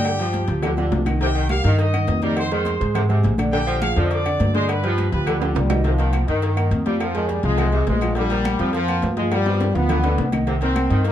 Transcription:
Already playing: G2 D3 D4 G4 D5 G5
0.05 cowbell, low agogo, claves
0.19 F3 F4 G4, cowbell
0.33 cowbell, high conga, low agogo
0.48 D2 F3 F4 G4, cowbell
0.63 D3, cowbell, high bongo, high conga, low conga, low agogo, claves
0.77 D3 F3 F4 G4, high bongo, high conga, low agogo
0.92 C2, cowbell, low bongo, high conga, low timbale
1.06 D#3 D#4 D#5, cowbell, low bongo, high conga, low agogo, claves
1.21 C3 D#3 D#4 G4 D#5 G5, cowbell, high conga, low agogo
1.35 D#3, cowbell, high conga, low agogo
1.49 G3 G4 A#4 F5, cowbell, high conga, low agogo, claves
1.64 G2 D#3 D#4 D#5, cowbell, high conga
1.78 D#5 D#6, cowbell, high conga, low agogo
1.93 D#3 D#4 D#5, high conga, low agogo, claves
2.07 F2, cowbell, high conga, low timbale, low agogo
2.22 D#3 G3 D#4 A#4 D#5 A#5, cowbell, high conga
2.37 C5 C6, cowbell, high conga, low agogo, claves
2.51 D#3 G#3 G#4 C5 C6, cowbell
2.65 cowbell, high conga, low agogo
2.80 G#2 G#3 G#4 C5, cowbell
2.94 C3, cowbell, high conga, low conga, low agogo, claves
3.09 C3 G#3 G#4 C5, high conga, low conga, low agogo
3.23 A#1, cowbell, high conga
3.38 D3 D4 D5, cowbell, high conga, low agogo, claves
3.53 D3 D4 G4 D5 G5, cowbell, low agogo
3.67 F3, cowbell, high conga, low agogo
3.81 F3 F4 G#4 F5, cowbell, high conga, low agogo, claves
3.96 F2 D3 F3 D4 D5, cowbell
4.04 D#5
4.10 D5 D6, cowbell, high conga, low agogo
4.25 D3 D4 D5, high conga, low agogo, claves
4.40 G2, cowbell, high conga, low timbale, low agogo
4.54 D3 G#3 D4 C5 D5 C6, cowbell, high conga
4.68 B4 B5, cowbell, high conga, low agogo, claves
4.83 F3 F4 G4, cowbell, high conga
4.98 cowbell, high conga, low agogo
5.11 D2 F3 F4 G4 B4 B5, cowbell
5.26 D3, cowbell, high conga, low conga, low agogo, claves
5.40 D3 F3 F4 G4, high conga, high timbale, low agogo
5.55 C2 G3, cowbell, high conga, high timbale
5.69 D#3 D#4 D#5, cowbell, high conga, low timbale, low agogo, claves
5.84 C3 D#3 F3 D#4 D#5, cowbell, high conga, low agogo
5.98 D#3 A#3 A#4 A#5, cowbell, high conga, low agogo
6.13 cowbell, high conga, low agogo, claves
6.28 G2 D#3 D#4 D#5 D#6, cowbell, high conga
6.42 cowbell, high conga, low agogo
6.56 A#3 A#4 A#5, high conga, low agogo, claves
6.71 F2, cowbell, high conga, low agogo
6.86 F3 G3 F4 F5, cowbell, high conga
7.00 F3, cowbell, low agogo, claves
7.15 D#3 G#3 G#4 G#5, cowbell, high conga
7.29 G3, cowbell, high conga, low agogo
7.43 C2 F3 G#3 F4 F5, cowbell
7.57 C3, cowbell, high conga, low conga, low agogo, claves
7.72 C3 G#3 G#4 G#5, high conga, low agogo
7.87 A#1 G#3, cowbell, high conga, low timbale
8.01 F3 F4 F5, cowbell, high conga, low agogo, claves
8.15 D3 F3 G3 F4 F5, cowbell, high conga, low agogo
8.30 F3 A#3 A#4 A#5, cowbell, high conga, low agogo
8.44 cowbell, high conga, low agogo, claves
8.59 F2 F3 F4 F5 F6, cowbell, high conga
8.73 F3, cowbell, high conga, low agogo
8.88 A#3 A#4 A#5, high conga, low agogo, claves
9.02 G2, cowbell, high conga, low timbale, low agogo
9.17 F3 G#3 F4 F5, cowbell, high conga
9.31 G3, cowbell, high bongo, high conga, low agogo, claves
9.46 F3 B3 B4 B5, cowbell, high bongo
9.60 cowbell, low bongo, high conga, low agogo
9.74 D2 F3 B3 F4 F5, cowbell, low bongo
9.89 D3, cowbell, high conga, low conga, low agogo, claves
10.03 D3 B3 B4 B5, low bongo, high conga, low agogo
10.18 C2, cowbell, low bongo, high conga
10.32 D#3 D#4 D#5, cowbell, low bongo, high conga, low agogo, claves
10.47 C3 D#3 D#4 D#5, cowbell, low agogo
10.61 D#3 A#3 C4 A#4 A#5, cowbell, low agogo
10.76 cowbell, high conga, low agogo, claves
10.90 G2 D#3 D#4 D#5 D#6, cowbell, high conga
11.04 A#3, cowbell, high conga, low agogo

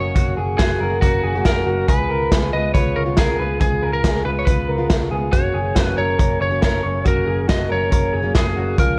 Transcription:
Already playing: F#1 F#3 A#3 C#4 F#4 C#5
0.15 F#1 F#3 A#3 C#4 F#4, kick, closed hi-hat
0.37 F#1 G#4
0.58 F#1 F#3 A#3 C#4 F#4 G#4, kick, snare, closed hi-hat
0.80 F#1 F#3 A#3 C#4 F#4 A#4
1.01 F#1 F#3 A#3 C#4 F#4 A#4, kick, closed hi-hat
1.06 F#4
1.23 F#1 G#4
1.35 F#2 C#3 F#3 A#3 C#4 F#4
1.45 F#1 A#4, kick, snare, closed hi-hat
1.66 F#1 F#3 A#3 C#4 F#4
1.87 C#2 C#3 B3 F4 G#4 B4, kick, closed hi-hat
2.10 C#2 A#4
2.31 C#2 C#3 G#3 B3 F4 G#4, kick, snare, closed hi-hat
2.53 C#2 C#3 G#3 B3 F4 B4 D#5
2.74 C#2 C#3 G#3 B3 F4 B4 C#5, kick, closed hi-hat
2.96 C#2 A#4 C#5
3.06 C#3 G#3 B3 F4
3.17 C#2 G#4 A#4, kick, snare, closed hi-hat
3.39 C#2 C#3 G#3 B3 F4 B4
3.60 C#2 C#3 G#3 B3 F4 G#4, kick, closed hi-hat
3.82 C#2 A#4
3.93 A#4
4.03 C#2 C#3 G#3 B3 F4 G#4, kick, snare, closed hi-hat
4.25 C#2 C#3 G#3 B3 F4 B4
4.39 C#5
4.45 C#2 C#3 G#3 B3 B4, kick, closed hi-hat
4.50 F4
4.68 C#2 A#4
4.78 C#3 G#3 B3 F4
4.90 C#2, kick, snare, closed hi-hat
5.10 C#2 C#3 G#3 B3 F4 G#4
5.32 F#1 C#3 F#3 A#3 C#4 F#4 C#5, kick, closed hi-hat
5.54 F#1 G#4
5.75 F#1 C#3 F#3 A#3 C#4 F#4, kick, snare, closed hi-hat
5.84 B4
5.96 F#1 C#3 F#3 A#3 C#4 A#4 C#5
6.18 F#1 C#3 F#3 A#3 C#4 A#4, kick, closed hi-hat
6.41 F#1 C#5
6.50 F#2 C#3 F#3 A#3 C#4
6.61 A#4 C#5, kick, snare, closed hi-hat
6.83 F#1 C#3 F#3 A#3 C#4 C#5
7.04 F#1 C#3 F#3 A#3 C#4 F#4 A#4, kick, closed hi-hat
7.27 F#1 G#4
7.47 F#1 C#3 F#3 A#3 C#4 F#4 D#5, kick, snare, closed hi-hat
7.69 F#1 C#3 F#3 A#3 C#4 A#4 C#5
7.90 F#1 C#3 F#3 A#3 C#4 A#4, kick, closed hi-hat
8.13 F#1 G#4
8.22 F#2 C#3 F#3 A#3 C#4
8.35 F#1 G#4, kick, snare, closed hi-hat
8.55 F#1 C#3 F#3 A#3 C#4 F#4
8.76 C#2 C#3 F3 G#3 C#4 F4 A#4, kick, closed hi-hat

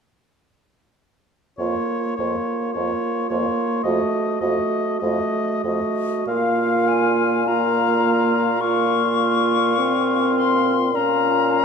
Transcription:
1.58 F2 A#3 F4 C#5
2.16 F2 A#3 F4 C#5
2.73 F2 A#3 F4 C#5
3.29 F2 A#3 F4 C#5
3.83 F2 A3 F#4 D#5
4.41 F2 A3 F#4 D#5
4.99 F2 A3 F#4 D#5
5.64 F2 A3 F#4 D#5
6.27 A#2 A#3 F4 F5
6.88 G#5
7.46 A#3 F4 F5 A#5
8.60 A#3 F4 F5 C#6
9.78 C4
10.36 C6
10.94 A#2 C#4 F4 F5 A#5

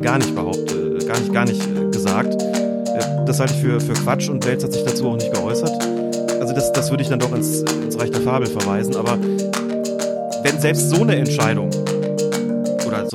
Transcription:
Already playing: D#4 G4
0.07 D#4, maracas
0.21 D#3 A#3, clap, maracas
0.38 A4, clap
0.53 A4 A#4, maracas
0.68 A#3 G4, clap, maracas
0.84 G4
1.00 G4 A#4, maracas
1.15 G3, clap, maracas
1.30 G3 A#4
1.45 A#4, maracas
1.61 G3, clap, maracas
1.76 G4 A#4, clap
1.93 G4, maracas
2.08 G3 A#3, clap, maracas
2.24 D#5, clap
2.39 D#5 F5, maracas
2.54 A#3 D5, clap, maracas
2.72 D5
2.86 D5 F5, maracas
3.01 D3, clap, maracas
3.17 D3 F4
3.33 F4, maracas
3.48 D3, clap, maracas
3.64 D4 F4
3.80 D4, clap, maracas
3.95 D3 G3, clap, maracas
4.11 C5, clap
4.26 C5
4.41 G3 A#4, clap, maracas
4.58 A#4
4.73 A#4 D5, maracas
4.88 A#3, clap, maracas
5.03 A#3 D5
5.19 C5 D5, maracas
5.34 A#3, clap, maracas
5.50 A#4, clap
5.65 F5, maracas
5.81 A#3 F4 A#4, clap, maracas
5.97 D#5, clap
6.12 D5 D#5, maracas
6.28 F4 D5, clap, maracas
6.44 F5
6.59 D5, maracas
6.74 D#3, clap, maracas
6.91 D#3
7.06 F4 G4, maracas
7.21 D#3, clap, maracas
7.36 D#4, clap
7.52 A#4, maracas
7.67 D#3 A#3 D#4, clap, maracas
7.83 A4, clap
7.99 G4 A4, maracas
8.14 A#3 G4, clap, maracas
8.31 A#4
8.45 G4, maracas
8.61 G3, clap, maracas
8.76 G3 A#4
8.91 A4 A#4, maracas
9.07 G3, clap, maracas
9.21 G4, clap
9.39 D5, maracas
9.53 G3 A#3 G4, clap, maracas
9.70 D#5, clap
9.84 D5 D#5, maracas
10.00 A#3 D5, clap, maracas
10.16 F5
10.30 D5, maracas
10.47 D3, clap, maracas
10.62 D3 F4, clap
10.78 D#3 F4, maracas
10.94 D3, clap, maracas
11.08 D4, clap
11.25 A4, maracas
11.40 D3 G3 D4, clap, maracas
11.56 C5
11.71 A#4 C5, maracas
11.87 G3 A#4, clap, maracas
12.03 D5, clap
12.18 A#4, maracas
12.33 A#3, clap, maracas
12.49 A#3 D5
12.64 C5 D5, maracas
12.80 A#3, clap, maracas
12.96 A#4, clap

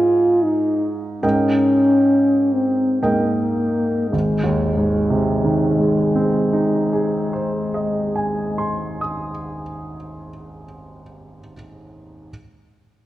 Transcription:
Already playing: G#2 F4 G#4 D#5 G#5
0.44 D#4
1.23 G#2 C#4 A#4 D#5 G5
2.53 C4
3.03 G#2 A#3 A#4 D#5 G5
4.10 G#1 G#3
4.44 D#2
4.77 G#2
5.10 C3
5.44 D#3
5.79 G#3
6.15 C4
6.53 D#4
6.93 G#4
7.33 C5
7.74 D#5
8.16 G#5
8.58 C6
9.01 D#6

